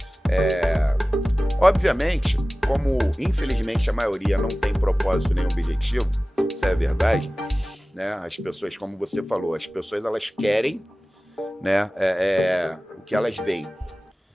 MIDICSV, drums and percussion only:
0, 0, Header, 1, 2, 480
1, 0, Start_track
1, 0, Key_signature, -2, "minor"
1, 0, Tempo, 500000
1, 1682, Time_signature, 4, 2, 24, 8
1, 13549, End_track
2, 0, Start_track
2, 0, Title_t, "Drums"
2, 3, Note_on_c, 9, 42, 81
2, 99, Note_off_c, 9, 42, 0
2, 125, Note_on_c, 9, 82, 47
2, 221, Note_off_c, 9, 82, 0
2, 242, Note_on_c, 9, 36, 123
2, 338, Note_off_c, 9, 36, 0
2, 364, Note_on_c, 9, 82, 38
2, 460, Note_off_c, 9, 82, 0
2, 482, Note_on_c, 9, 42, 83
2, 578, Note_off_c, 9, 42, 0
2, 604, Note_on_c, 9, 37, 76
2, 604, Note_on_c, 9, 82, 48
2, 700, Note_off_c, 9, 37, 0
2, 700, Note_off_c, 9, 82, 0
2, 722, Note_on_c, 9, 36, 121
2, 818, Note_off_c, 9, 36, 0
2, 963, Note_on_c, 9, 37, 60
2, 963, Note_on_c, 9, 42, 87
2, 1059, Note_off_c, 9, 37, 0
2, 1059, Note_off_c, 9, 42, 0
2, 1084, Note_on_c, 9, 82, 47
2, 1180, Note_off_c, 9, 82, 0
2, 1202, Note_on_c, 9, 36, 119
2, 1298, Note_off_c, 9, 36, 0
2, 1325, Note_on_c, 9, 82, 27
2, 1421, Note_off_c, 9, 82, 0
2, 1443, Note_on_c, 9, 42, 87
2, 1539, Note_off_c, 9, 42, 0
2, 1565, Note_on_c, 9, 82, 49
2, 1661, Note_off_c, 9, 82, 0
2, 1682, Note_on_c, 9, 36, 120
2, 1778, Note_off_c, 9, 36, 0
2, 1805, Note_on_c, 9, 82, 38
2, 1901, Note_off_c, 9, 82, 0
2, 1922, Note_on_c, 9, 42, 78
2, 2018, Note_off_c, 9, 42, 0
2, 2045, Note_on_c, 9, 82, 48
2, 2141, Note_off_c, 9, 82, 0
2, 2162, Note_on_c, 9, 36, 119
2, 2258, Note_off_c, 9, 36, 0
2, 2285, Note_on_c, 9, 82, 40
2, 2381, Note_off_c, 9, 82, 0
2, 2403, Note_on_c, 9, 42, 84
2, 2499, Note_off_c, 9, 42, 0
2, 2525, Note_on_c, 9, 37, 80
2, 2525, Note_on_c, 9, 82, 48
2, 2621, Note_off_c, 9, 37, 0
2, 2621, Note_off_c, 9, 82, 0
2, 2642, Note_on_c, 9, 36, 115
2, 2738, Note_off_c, 9, 36, 0
2, 2883, Note_on_c, 9, 37, 61
2, 2883, Note_on_c, 9, 42, 82
2, 2979, Note_off_c, 9, 37, 0
2, 2979, Note_off_c, 9, 42, 0
2, 3005, Note_on_c, 9, 82, 49
2, 3101, Note_off_c, 9, 82, 0
2, 3122, Note_on_c, 9, 36, 119
2, 3218, Note_off_c, 9, 36, 0
2, 3245, Note_on_c, 9, 82, 27
2, 3341, Note_off_c, 9, 82, 0
2, 3362, Note_on_c, 9, 42, 84
2, 3458, Note_off_c, 9, 42, 0
2, 3484, Note_on_c, 9, 82, 50
2, 3580, Note_off_c, 9, 82, 0
2, 3602, Note_on_c, 9, 36, 119
2, 3698, Note_off_c, 9, 36, 0
2, 3725, Note_on_c, 9, 82, 42
2, 3821, Note_off_c, 9, 82, 0
2, 3842, Note_on_c, 9, 42, 81
2, 3938, Note_off_c, 9, 42, 0
2, 3964, Note_on_c, 9, 82, 49
2, 4060, Note_off_c, 9, 82, 0
2, 4082, Note_on_c, 9, 36, 118
2, 4178, Note_off_c, 9, 36, 0
2, 4204, Note_on_c, 9, 82, 39
2, 4300, Note_off_c, 9, 82, 0
2, 4322, Note_on_c, 9, 42, 81
2, 4418, Note_off_c, 9, 42, 0
2, 4444, Note_on_c, 9, 37, 83
2, 4444, Note_on_c, 9, 82, 49
2, 4540, Note_off_c, 9, 37, 0
2, 4540, Note_off_c, 9, 82, 0
2, 4561, Note_on_c, 9, 36, 115
2, 4657, Note_off_c, 9, 36, 0
2, 4802, Note_on_c, 9, 37, 66
2, 4802, Note_on_c, 9, 42, 80
2, 4898, Note_off_c, 9, 37, 0
2, 4898, Note_off_c, 9, 42, 0
2, 4924, Note_on_c, 9, 82, 51
2, 5020, Note_off_c, 9, 82, 0
2, 5041, Note_on_c, 9, 36, 116
2, 5137, Note_off_c, 9, 36, 0
2, 5165, Note_on_c, 9, 82, 29
2, 5261, Note_off_c, 9, 82, 0
2, 5282, Note_on_c, 9, 42, 81
2, 5378, Note_off_c, 9, 42, 0
2, 5405, Note_on_c, 9, 82, 51
2, 5501, Note_off_c, 9, 82, 0
2, 5644, Note_on_c, 9, 82, 42
2, 5740, Note_off_c, 9, 82, 0
2, 5762, Note_on_c, 9, 42, 79
2, 5858, Note_off_c, 9, 42, 0
2, 5884, Note_on_c, 9, 82, 50
2, 5980, Note_off_c, 9, 82, 0
2, 6125, Note_on_c, 9, 82, 42
2, 6221, Note_off_c, 9, 82, 0
2, 6243, Note_on_c, 9, 42, 81
2, 6339, Note_off_c, 9, 42, 0
2, 6365, Note_on_c, 9, 37, 86
2, 6365, Note_on_c, 9, 82, 51
2, 6461, Note_off_c, 9, 37, 0
2, 6461, Note_off_c, 9, 82, 0
2, 6723, Note_on_c, 9, 37, 66
2, 6723, Note_on_c, 9, 42, 83
2, 6819, Note_off_c, 9, 37, 0
2, 6819, Note_off_c, 9, 42, 0
2, 6845, Note_on_c, 9, 82, 50
2, 6941, Note_off_c, 9, 82, 0
2, 7085, Note_on_c, 9, 82, 30
2, 7181, Note_off_c, 9, 82, 0
2, 7202, Note_on_c, 9, 42, 83
2, 7298, Note_off_c, 9, 42, 0
2, 7325, Note_on_c, 9, 82, 54
2, 7421, Note_off_c, 9, 82, 0
2, 7442, Note_on_c, 9, 49, 78
2, 7538, Note_off_c, 9, 49, 0
2, 7564, Note_on_c, 9, 82, 40
2, 7660, Note_off_c, 9, 82, 0
2, 7804, Note_on_c, 9, 82, 47
2, 7900, Note_off_c, 9, 82, 0
2, 8044, Note_on_c, 9, 82, 38
2, 8140, Note_off_c, 9, 82, 0
2, 8284, Note_on_c, 9, 82, 48
2, 8380, Note_off_c, 9, 82, 0
2, 8764, Note_on_c, 9, 82, 47
2, 8860, Note_off_c, 9, 82, 0
2, 9245, Note_on_c, 9, 82, 50
2, 9341, Note_off_c, 9, 82, 0
2, 9484, Note_on_c, 9, 82, 40
2, 9580, Note_off_c, 9, 82, 0
2, 9724, Note_on_c, 9, 82, 49
2, 9820, Note_off_c, 9, 82, 0
2, 9964, Note_on_c, 9, 82, 39
2, 10060, Note_off_c, 9, 82, 0
2, 10204, Note_on_c, 9, 82, 47
2, 10300, Note_off_c, 9, 82, 0
2, 10684, Note_on_c, 9, 82, 51
2, 10780, Note_off_c, 9, 82, 0
2, 10925, Note_on_c, 9, 82, 28
2, 11021, Note_off_c, 9, 82, 0
2, 11165, Note_on_c, 9, 82, 51
2, 11261, Note_off_c, 9, 82, 0
2, 11405, Note_on_c, 9, 82, 38
2, 11501, Note_off_c, 9, 82, 0
2, 11644, Note_on_c, 9, 82, 47
2, 11740, Note_off_c, 9, 82, 0
2, 11884, Note_on_c, 9, 82, 38
2, 11980, Note_off_c, 9, 82, 0
2, 12125, Note_on_c, 9, 82, 47
2, 12221, Note_off_c, 9, 82, 0
2, 12605, Note_on_c, 9, 82, 49
2, 12701, Note_off_c, 9, 82, 0
2, 12845, Note_on_c, 9, 82, 27
2, 12941, Note_off_c, 9, 82, 0
2, 13084, Note_on_c, 9, 82, 51
2, 13180, Note_off_c, 9, 82, 0
2, 13325, Note_on_c, 9, 82, 38
2, 13421, Note_off_c, 9, 82, 0
2, 13549, End_track
0, 0, End_of_file